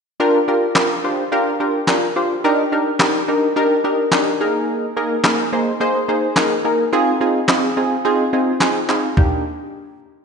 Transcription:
0.20 analog polysynth D4 F4 G4 A#4
0.48 analog polysynth D4 F4 G4 A#4
0.75 analog polysynth D4 F4 G4 A#4, snare, clap
1.04 analog polysynth D4 F4 G4 C5
1.32 analog polysynth D4 F4 G4 A#4
1.60 analog polysynth D4 F4 G4 A#4
1.87 analog polysynth D4 F4 G4 A#4, snare, clap
2.16 analog polysynth D4 F4 G4 C5
2.44 analog polysynth D4 D#4 G4 A#4
2.72 analog polysynth D4 D#4 G4 A#4
2.99 analog polysynth D4 D#4 G4 A#4, snare, clap
3.28 analog polysynth D4 D#4 G4 A#4
3.56 analog polysynth D4 D#4 G4 A#4
3.84 analog polysynth D4 D#4 G4 A#4
4.12 analog polysynth D4 D#4 G4 A#4, snare, clap
4.40 analog polysynth A#3 D#4 G#4 A#4
4.96 analog polysynth A#3 D#4 G#4 A#4
5.24 analog polysynth A#3 D#4 G#4 A#4, snare, clap
5.52 analog polysynth A#3 D#4 G#4 C5
5.80 analog polysynth A#3 D#4 G#4 C5
6.08 analog polysynth A#3 D#4 G#4 C5
6.36 analog polysynth A#3 D#4 G#4 A#4, snare, clap
6.65 analog polysynth A#3 D#4 G#4 A#4
6.92 analog polysynth C4 D#4 F4 G#4
7.21 analog polysynth C4 D#4 F4 G#4
7.48 analog polysynth C4 D#4 F4 G#4, snare, clap
7.77 analog polysynth C4 D#4 F4 G#4
8.05 analog polysynth C4 D#4 F4 G#4
8.33 analog polysynth C4 D#4 F4 G#4
8.60 analog polysynth C4 D#4 F4 G#4, snare, clap
8.89 analog polysynth C4 D#4 F4 G#4, clap
9.17 analog polysynth A#3 D4 D#4 G4, kick, floor tom

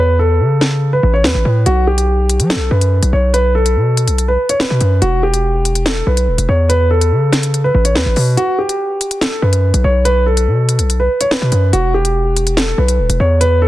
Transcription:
Already playing: 808-style bass E2
0.00 grand piano B4
0.19 grand piano A4
0.40 808-style bass C#3
0.61 snare
0.93 grand piano B4
1.03 808-style bass A1
1.14 grand piano C#5
1.24 808-style bass E2, grand piano B4, snare
1.35 808-style bass A1
1.45 808-style bass A2
1.66 808-style bass B1, grand piano F#4, closed hi-hat
1.87 grand piano G4
1.98 closed hi-hat
2.29 closed hi-hat
2.40 808-style bass F#3, closed hi-hat
2.50 grand piano A4, snare, closed hi-hat
2.55 808-style bass B1
2.71 808-style bass F#2, grand piano B4
2.81 closed hi-hat
3.03 808-style bass B1, closed hi-hat
3.13 808-style bass B1, grand piano C#5
3.34 grand piano B4, closed hi-hat
3.55 grand piano A4
3.66 closed hi-hat
3.76 808-style bass B2
3.97 closed hi-hat
4.07 808-style bass B1, closed hi-hat
4.18 closed hi-hat
4.28 grand piano B4
4.49 grand piano C#5, closed hi-hat
4.60 grand piano B4, snare
4.70 808-style bass B2
4.81 808-style bass F#2, closed hi-hat
5.02 808-style bass E1, grand piano F#4, closed hi-hat
5.23 grand piano G4
5.34 closed hi-hat
5.65 closed hi-hat
5.75 closed hi-hat
5.86 grand piano A4, snare, closed hi-hat
6.07 808-style bass B1, grand piano B4
6.17 closed hi-hat
6.28 808-style bass D1
6.38 808-style bass E1, closed hi-hat
6.49 808-style bass E2, grand piano C#5
6.69 grand piano B4, closed hi-hat
6.91 grand piano A4
7.01 closed hi-hat
7.12 808-style bass C#3
7.33 snare, closed hi-hat
7.43 closed hi-hat
7.54 closed hi-hat
7.64 grand piano B4
7.75 808-style bass A1
7.85 grand piano C#5, closed hi-hat
7.95 808-style bass E2, grand piano B4, snare
8.06 808-style bass A1
8.16 808-style bass B2, open hi-hat
8.37 grand piano F#4, closed hi-hat
8.59 grand piano G4
8.69 closed hi-hat
9.01 closed hi-hat
9.11 closed hi-hat
9.21 grand piano A4, snare, closed hi-hat
9.42 808-style bass F#2, grand piano B4
9.53 closed hi-hat
9.74 808-style bass B1, closed hi-hat
9.84 808-style bass B1, grand piano C#5
10.05 grand piano B4, closed hi-hat
10.26 grand piano A4
10.37 closed hi-hat
10.47 808-style bass B2
10.69 closed hi-hat
10.79 808-style bass B1, closed hi-hat
10.90 closed hi-hat
11.00 grand piano B4
11.21 grand piano C#5, closed hi-hat
11.31 grand piano B4, snare
11.42 808-style bass B2
11.52 808-style bass F#2, closed hi-hat
11.73 808-style bass E1, grand piano F#4, closed hi-hat
11.94 grand piano G4
12.05 closed hi-hat
12.37 closed hi-hat
12.47 closed hi-hat
12.57 grand piano A4, snare, closed hi-hat
12.78 808-style bass B1, grand piano B4
12.88 closed hi-hat
12.99 808-style bass D1
13.09 808-style bass E1, closed hi-hat
13.20 808-style bass E2, grand piano C#5
13.41 grand piano B4, closed hi-hat
13.62 grand piano A4

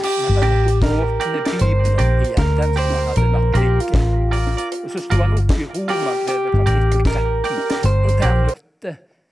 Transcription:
0.03 clean electric guitar G4, crash
0.29 fingered electric bass G1
0.42 fingered electric bass A1, clean electric guitar G4 A#4 D5, closed hi-hat
0.68 closed hi-hat
0.82 clean electric guitar A#4, kick, snare, closed hi-hat
1.20 clean electric guitar G4 A#4 D5, closed hi-hat
1.45 clean electric guitar G4 A#4 D5, snare, closed hi-hat
1.59 fingered electric bass G1, clean electric guitar C5, closed hi-hat
1.85 closed hi-hat
1.98 fingered electric bass A#1, clean electric guitar G4 A#4 D5, closed hi-hat
2.24 closed hi-hat
2.37 fingered electric bass D2, clean electric guitar A#4, kick, snare, closed hi-hat
2.62 closed hi-hat
2.76 clean electric guitar G4 A#4 C5 D5, open hi-hat
3.16 fingered electric bass A#1, clean electric guitar A#4, closed hi-hat
3.54 fingered electric bass A#1, clean electric guitar F4 G4 A#4 D5, closed hi-hat
3.80 clean electric guitar F4, closed hi-hat
3.94 fingered electric bass A1, kick, snare, closed hi-hat
4.31 clean electric guitar F4 A#4 D5, open hi-hat
4.57 clean electric guitar F4 A#4 D5, closed hi-hat
4.72 closed hi-hat
4.97 closed hi-hat
5.10 fingered electric bass G1, clean electric guitar F4 A#4 D5, closed hi-hat
5.37 closed hi-hat
5.49 kick, snare, closed hi-hat
5.74 closed hi-hat
5.88 clean electric guitar F4 G4 A#4 D5, open hi-hat
6.13 muted clean electric guitar stroke
6.28 clean electric guitar G4, closed hi-hat
6.54 fingered electric bass G1
6.66 fingered electric bass A1, clean electric guitar G4 A#4 D5, closed hi-hat
6.92 closed hi-hat
7.05 clean electric guitar A#4, kick, snare, closed hi-hat
7.44 clean electric guitar G4 A#4 D5, open hi-hat
7.69 clean electric guitar G4 A#4 D5, snare, closed hi-hat
7.83 fingered electric bass G1, clean electric guitar C5, closed hi-hat
8.09 closed hi-hat
8.22 fingered electric bass A#1, clean electric guitar G4 A#4 D5, closed hi-hat
8.49 closed hi-hat

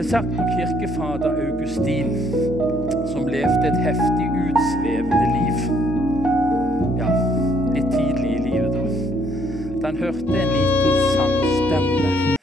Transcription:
Already playing: felt piano B1 F#3 A#3 C#4 D#4 B4 C#5
0.10 felt piano B1
0.38 felt piano F#3 F#5
0.66 felt piano E4
0.94 felt piano D#4
1.21 felt piano E4 D#5
1.49 felt piano A#3
1.77 felt piano B1 C#5
2.05 felt piano G#3
2.33 felt piano E4 B4
2.60 felt piano D#4 D#5
2.88 felt piano E4 E5
3.17 felt piano B3
3.44 felt piano B1 F#5
3.72 felt piano F#3
3.99 felt piano D#4 G#5
4.29 felt piano C#4
4.56 felt piano D#4 A#5
4.85 felt piano A#3
5.11 felt piano B1 G#5
5.40 felt piano F#3
5.68 felt piano D#4
5.96 felt piano C#4
6.24 felt piano D#4 F#5
6.51 felt piano A#3
6.80 felt piano B1
7.07 felt piano F#3 E5
7.37 felt piano C#4
7.66 felt piano B3
7.93 felt piano C#4 D#5
8.23 felt piano A#3
8.52 felt piano B1 C#5
8.83 felt piano G#3
9.12 felt piano E4
9.42 felt piano D#4
9.71 felt piano E4
10.00 felt piano B3
10.28 felt piano B1, violin C#5
10.56 felt piano F#2
10.84 felt piano D#4 F#4
11.13 felt piano B3
11.41 felt piano D#4 F#4, violin B4
11.69 felt piano F#2
11.97 felt piano F#2, violin A#4
12.25 felt piano C#3

